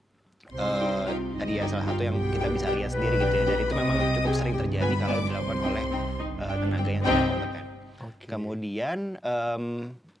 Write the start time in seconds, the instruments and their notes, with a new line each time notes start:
0.53 double bass section C2, cello section C3, clarinet C5, violin section C6
0.80 viola section D#4 G4, violin section G5
1.07 viola section D#4 G4, clarinet F4, violin section F5 G5
1.33 double bass section G1, cello section G2, clarinet D#4, violin section D#5
1.61 viola section D#4 G4, violin section G5
1.87 viola section D#4 G4, clarinet F4, violin section F5 G5
2.13 double bass section B1, cello section B2, clarinet G4, violin section G5
2.40 viola section D4 G4, violin section G5
2.66 viola section D4 G4, clarinet G4, violin section G5
2.92 double bass section B1, cello section B2, clarinet B4, violin section B5
3.20 viola section D4 G4, violin section G5
3.47 viola section D4 G4, violin section G5
3.72 double bass section C2, cello section C3, clarinet D#5, violin section D#6
4.00 viola section C4 G4, violin section G5
4.26 viola section C4 G4, clarinet G#4, violin section G5 G#5
4.53 double bass section G1, cello section G2, clarinet G4, violin section G5
4.80 viola section B3 F4, clarinet B4, violin section G#5 B5
5.07 viola section B3 F4, clarinet D5, violin section G#5 D6
5.35 double bass section C2, cello section C3, clarinet C5, violin section C6
5.63 viola section C4 D#4, violin section G5
5.92 viola section C4 D#4, violin section G5
6.20 double bass section G1, cello section G2, viola section D#4
6.48 viola section D4, violin section G5
6.77 viola section C4, violin section G5
7.05 double bass section C2, cello section C3, viola section C4 D#4, violin section G4 G5, clarinet C5